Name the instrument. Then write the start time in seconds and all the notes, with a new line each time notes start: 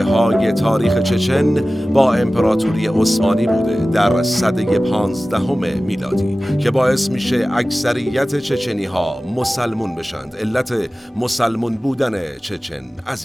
felt piano
Already playing: G2 D3 G3 B3 D4 B4
0.06 G3 F#4 D5
0.32 G3 B3 D4 G4 E5
0.58 D3
0.84 F#2 F#4 D5
1.09 F#3
1.35 A3 D4 A4
1.62 A3
1.87 A3 D4
2.12 F#3
2.38 A2 E4 B4
2.67 E3
2.94 A3 B3 E4
3.20 A3 F#4 D5
3.47 A3 B3 E4 A4 E5
3.78 E3
4.05 B2 F#4 D5
4.37 F#3
4.67 F#3 B3 D4 B4
5.00 B3
5.36 F#3 B3 D4
5.74 F#3
6.12 G2 G4
6.49 D3
6.87 G3
7.24 B3
7.65 D4
8.06 G4
8.50 B4
8.95 D5
9.41 G5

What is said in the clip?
های تاریخ چچن با امپراتوری عثمانی بوده در صده پانزدهم میلادی که باعث میشه اکثریت چچنی ها مسلمون بشند. علت مسلمون بودن چچن از